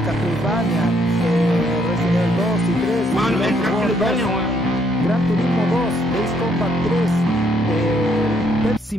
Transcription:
0.08 D2 A2 D3
0.47 A#2 F3 A#3
0.83 A#2 F3 A#3
1.20 A#2 F3 A#3
1.59 A#2 F3 A#3
1.97 A#2 F3 A#3
2.37 A#2 F3 A#3
2.74 C3 G3 C4
3.12 C3 G3 C4
3.50 C3 G3 C4
3.87 C3 G3 C4
4.24 C3 G3 C4
4.63 C3 G3 C4
5.01 F2 C3 F3
5.38 F2 C3 F3
5.74 F2 C3 F3
6.11 F2 C3 F3
6.50 F2 C3 F3
6.87 F2 C3 F3
7.26 D2 A2 D3
7.64 D2 A2 D3
8.02 D2 A2 D3
8.41 D2 A2 D3

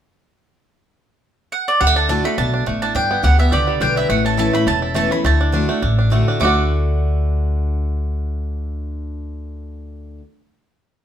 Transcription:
1.52 F#5
1.68 D5
1.80 D2 D3 G3 F#5
1.87 A3
1.96 D4 A5
2.09 D3 A3 D4 F#4 A5
2.24 A3 D4 F#4 B5
2.38 B1 B2 D4 A5
2.54 D4
2.66 A1 A2 A3
2.82 D4 A5
2.95 G1 G2 D4 G5
3.11 B3
3.23 D2 D3 G3 B3 G4 F#5
3.39 B3 G4 E5
3.52 C#2 D3 G4 D5
3.67 G3
3.80 B1 D3 G3 B3 D4 G4 G5
3.96 G3 E5
4.09 A1 A2 A3 F#5
4.25 C#4 A5
4.37 E3 A3 C#4 E4 A5
4.53 A3 C#4 E4 B5
4.66 E1 E2 C#4 A5
4.82 E4
4.94 E3 A3 C#4 E4 A5
5.11 C#4 E4 B5
5.24 D2 D3 A3 A5
5.41 D4
5.52 D3 A3 D4 F#4
5.69 A3 D4 F#4
5.82 A1 A2 D4
5.99 D4
6.10 D3 A3 D4 F#4
6.28 D4
6.40 D2 D3 A3 D4 F#4 D6
6.45 F#4 A4

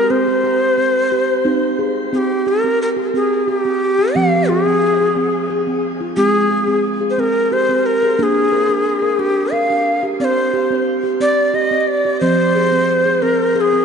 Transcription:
Already playing: G4 A#4
0.10 C4 C5
0.27 C4
0.44 G4
0.78 C4
1.12 G4
1.45 C4 D#4
1.79 G#4
2.13 C4 G#4
2.18 G4
2.47 G4 A#4
2.64 C4
2.82 A#4
2.97 G4
3.14 C4 G#4
3.48 G4 G#4
3.59 G4
3.65 C4
3.99 G4
4.15 F3 C4 F5
4.49 G#4
4.66 C4
5.00 G#4
5.16 C4
5.50 G#4
5.67 C4
6.01 F4
6.17 G#3 C4 G#4
6.50 G#4
6.68 C4
7.01 G#4
7.10 C5
7.18 C4 A#4
7.52 G4 C5
7.69 C4
7.86 A#4
8.03 G#4
8.19 A#3 D4 A#4
8.23 G#4
8.52 A#4
8.69 D4
9.02 A#4
9.19 D4 G4
9.52 A#4 F5
9.70 D4
10.03 G4
10.20 C4 D5
10.25 C5
10.53 G4
10.71 C4
11.03 G4
11.20 C4 D5
11.54 G4 D#5
11.71 C4
11.80 D#5
11.88 D5
12.05 G4
12.21 F3 C4 C5
12.55 G#4
12.72 C4
13.06 G#4
13.22 C4 A#4
13.55 G#4 A#4
13.61 G#4
13.73 C4

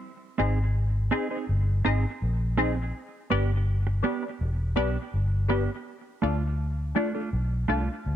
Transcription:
0.38 G#1 C4 D#4 G#4 C5 D#5
1.11 C4 D#4 G#4 C5 D#5
1.30 C4 D#4 G#4 C5 D#5
1.49 G1
1.84 G#1 C4 D#4 G#4 C5 D#5
2.22 A#1
2.57 C4 D#4 G#4 C5 D#5
2.77 muted clean electric guitar stroke
3.30 G1 B3 D4 G4 B4 D5
3.87 muted clean electric guitar stroke
4.03 B3 D4 G4 B4 D5
4.23 B4 D5
4.41 E1
4.76 B1 B3 D4 G4 B4 D5
5.14 G1
5.48 B3 D4 G4 B4 D5
6.22 D2 A3 D4 F4 A4 D5
6.95 A3 D4 F4 A4 D5
7.15 A3 D4 F4 A4 D5
7.33 B1
7.68 C2 A3 D4 F4 A4 D5
8.06 D2

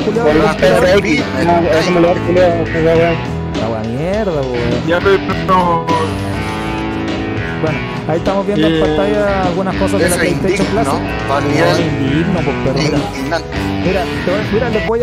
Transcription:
Already playing: B3 E4 G#4 B4
0.00 E1 E2, snare
0.28 G1 G2, kick, ride
0.58 E1 E2, kick, ride
0.73 E1 E2, snare
0.88 ride
1.17 G1 G2, snare, ride
1.48 ride
1.62 A1 A2, kick
1.77 ride
2.07 ride
2.36 snare, ride
2.66 E1 E2, kick, ride
2.95 B1 B2, kick, ride
3.12 snare
3.24 E1 E2, ride
3.54 snare, ride
3.84 ride
4.13 kick, ride
4.29 snare
4.43 ride
4.56 E1 E2, kick, snare
4.71 E1 E2, snare, ride
5.01 G1 G2, kick, ride
5.30 E1 E2, kick, ride
5.44 E1 E2, snare
5.60 ride
5.89 G1 G2, snare, ride
6.05 snare
6.18 ride
6.33 A1 A2, kick
6.48 ride
6.64 snare
6.78 ride
7.08 snare, ride
7.36 E1 E2, kick, ride
7.66 B1 B2, kick, ride
7.95 E1 E2, ride
8.25 snare, ride
8.55 ride
8.84 kick, ride
9.00 snare
9.14 ride
9.29 E1 E2, kick
9.43 E1 E2, snare, ride
9.73 G1 G2, kick, ride
10.01 E1 E2, kick, ride
10.16 E1 E2
10.31 ride
10.47 snare
10.60 G1 G2, snare, ride
10.90 ride
11.05 A1 A2, kick
11.19 ride
11.49 ride
11.78 snare, ride
12.07 E1 E2, kick, ride
12.36 B1 B2, kick, ride
12.65 E1 E2, ride
12.96 snare, ride
13.26 ride
13.53 G1 G2, kick, ride
13.83 D2 D3, kick, ride
14.12 E1 E2, kick
14.27 G1 G2, snare
14.42 E1 E2, mid tom
14.58 kick
14.70 E1 E3 B3 E4 A4 B4 E5, kick, crash

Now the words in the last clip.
culeado. con un Raspberry Pi. No, ese emulador culiao, esa. La weá mierda, weón. Ya, pero no, Bueno, ahí estamos viendo en Eh, pantalla algunas cosas de la es PlayStation. Classic. No, nivel indigno, pues, pero mira. Mira, te voy- mira, les voy